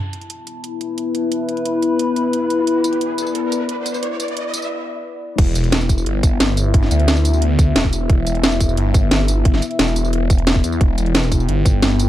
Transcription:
Already playing: analog synth pad B3 E4 E5, ambient pad E4 A5, riser
0.13 closed hi-hat
0.21 closed hi-hat
0.30 closed hi-hat
0.47 closed hi-hat
0.57 ambient pad B4
0.64 closed hi-hat
0.81 closed hi-hat
0.98 closed hi-hat
1.15 closed hi-hat
1.28 ambient pad B5, closed hi-hat
1.49 closed hi-hat
1.57 closed hi-hat
1.66 closed hi-hat
1.82 closed hi-hat
1.99 closed hi-hat
2.16 closed hi-hat
2.33 closed hi-hat
2.50 closed hi-hat
2.67 analog synth pad D5, closed hi-hat
2.84 closed hi-hat, tambourine
2.93 closed hi-hat
3.01 closed hi-hat
3.18 closed hi-hat, tambourine
3.27 tambourine
3.35 closed hi-hat
3.52 closed hi-hat, tambourine
3.69 closed hi-hat
3.86 closed hi-hat, tambourine
3.94 tambourine
4.03 closed hi-hat
4.20 closed hi-hat, tambourine
4.28 closed hi-hat
4.37 closed hi-hat
4.54 closed hi-hat, tambourine
4.62 tambourine
5.38 detuned saw bass E1, analog synth pad B3 E4 E5, kick, closed hi-hat, crash
5.55 detuned saw bass E1, closed hi-hat, tambourine
5.64 closed hi-hat
5.72 snare, closed hi-hat
5.81 tambourine
5.89 kick, closed hi-hat, tambourine
5.98 tambourine
6.06 detuned saw bass G1, closed hi-hat
6.23 kick, closed hi-hat, tambourine
6.40 detuned saw bass G1, snare, closed hi-hat
6.57 closed hi-hat, tambourine
6.74 kick, closed hi-hat
6.83 snare
6.91 detuned saw bass D2, closed hi-hat, tambourine
7.00 closed hi-hat
7.08 snare, closed hi-hat
7.17 tambourine
7.25 closed hi-hat, tambourine
7.33 tambourine
7.42 closed hi-hat
7.59 kick, closed hi-hat, tambourine
7.76 detuned saw bass E1, snare, closed hi-hat
7.84 kick
7.93 closed hi-hat, tambourine
8.10 detuned saw bass E1, kick, closed hi-hat
8.27 detuned saw bass E1, closed hi-hat, tambourine
8.35 closed hi-hat
8.44 snare, closed hi-hat
8.52 tambourine
8.60 kick, closed hi-hat, tambourine
8.69 tambourine
8.77 detuned saw bass G1, closed hi-hat
8.94 kick, closed hi-hat, tambourine
9.11 detuned saw bass G1, snare, closed hi-hat
9.28 closed hi-hat, tambourine
9.45 kick, closed hi-hat
9.54 snare
9.62 closed hi-hat, tambourine
9.71 closed hi-hat
9.79 detuned saw bass E1, snare, closed hi-hat
9.88 tambourine
9.96 closed hi-hat, tambourine
10.05 tambourine
10.13 closed hi-hat
10.30 kick, closed hi-hat, tambourine
10.38 closed hi-hat
10.47 snare, closed hi-hat
10.55 kick
10.64 detuned saw bass E2, closed hi-hat, tambourine
10.72 tambourine
10.81 detuned saw bass E1, analog synth pad G5, kick, closed hi-hat
10.98 detuned saw bass E1, closed hi-hat, tambourine
11.06 closed hi-hat
11.15 snare, closed hi-hat
11.23 tambourine
11.32 kick, closed hi-hat, tambourine
11.40 tambourine
11.49 detuned saw bass G1, closed hi-hat
11.66 kick, closed hi-hat, tambourine
11.82 detuned saw bass G1, snare, closed hi-hat
11.99 closed hi-hat, tambourine

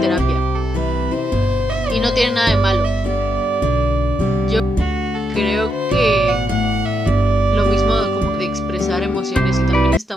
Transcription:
Already playing: steel-string acoustic guitar G2 E3 G3 C4 E4, tonewheel organ E4 G4 C5
0.18 upright bass C2, steel-string acoustic guitar C3, fiddle G4
0.55 fiddle A4
0.74 steel-string acoustic guitar E3 G3 C4 E4, fiddle B4
1.11 steel-string acoustic guitar C4 E4, fiddle C5
1.32 upright bass G1, steel-string acoustic guitar B2
1.70 fiddle E5
1.90 steel-string acoustic guitar A2, fiddle C5
2.47 upright bass G1, steel-string acoustic guitar G2, fiddle D5
2.84 fiddle E5
3.04 steel-string acoustic guitar D3 G3 B3 G4, fiddle D5
3.62 upright bass B1, steel-string acoustic guitar D3
4.19 upright bass C2, steel-string acoustic guitar D3 G3 B3 G4
4.77 upright bass D2, steel-string acoustic guitar D3, fiddle F#4
5.15 fiddle A4
5.34 steel-string acoustic guitar D3 A3 D4 F#4, fiddle B4
5.72 fiddle C5
5.91 upright bass A1, steel-string acoustic guitar B2, fiddle D5
6.28 fiddle F#5
6.49 steel-string acoustic guitar A2, fiddle F#5
6.86 fiddle E5
7.06 upright bass G1, steel-string acoustic guitar G2, fiddle D5
7.64 steel-string acoustic guitar D3 G3 B3 G4
8.00 steel-string acoustic guitar B3 G4
8.21 upright bass D2, steel-string acoustic guitar D3
8.78 steel-string acoustic guitar D3 G3 B3 G4
9.15 steel-string acoustic guitar B3 G4
9.35 upright bass C2, steel-string acoustic guitar C3, tonewheel organ E4 G4 C5, violin section E4 G4, clean electric guitar G4 C5
9.73 clean electric guitar B4 D5
9.92 steel-string acoustic guitar E3 G3 C4, clean electric guitar E5

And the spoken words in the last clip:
terapia. Y no tiene nada de malo. Creo que lo mismo como de expresar emociones y también está